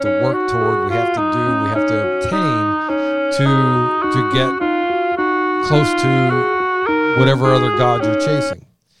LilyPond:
<<
  \new Staff \with { instrumentName = "Tenor saxophone" } { \time 5/4 \key fis \major \tempo 4 = 105 cis'8 fis'4 eis'8 dis'4 cis'4 dis'4 | cis'4 dis'4 fis'4 eis'4 fis'4 | eis'4 fis'4 ais'4 gis'4 cis'4 | }
  \new Staff \with { instrumentName = "Tine electric piano" } { \time 5/4 \key fis \major dis'4 gis'8 fis'8 dis'8 cis'8 dis'8 fis'8 dis'4 | dis'4 gis'8 fis'8 dis'8 cis'8 dis'8 fis'8 dis'4 | dis'4 gis'8 fis'8 dis'8 cis'8 dis'8 fis'8 dis'4 | }
>>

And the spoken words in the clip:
to work toward, we have to do, we have to obtain to to get close to whatever other god you're chasing.